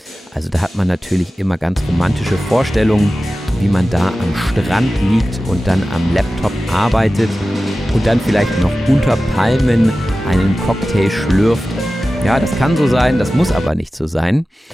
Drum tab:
CC |--------------|--------------|--------------|--------------|
HH |x---x---x-----|x-x-x-x-x-x-x-|x-x-x-x-x-x-x-|x-x-x-x-x-x-x-|
SD |--------------|----r---------|----o-----o---|----o---------|
BD |--------------|o-------o-----|o-------o---o-|o-------o-----|

CC |--------------|x-------------|--------------|--------------|
HH |x-------------|--x-x-x-x-x-x-|x-x-x-x-x-x-x-|x-x-x-x-x-x-x-|
SD |--oo-oo-oo-ooo|----o---------|----o---------|----o---------|
BD |o-------o-----|o-------o---o-|o-------o-----|o-------o---o-|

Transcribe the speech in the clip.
Also da hat man natürlich immer ganz romantische Vorstellungen, wie man da am Strand liegt und dann am Laptop arbeitet und dann vielleicht noch unter Palmen einen Cocktail schlürft ja, das kann so sein, das muss aber nicht so sein.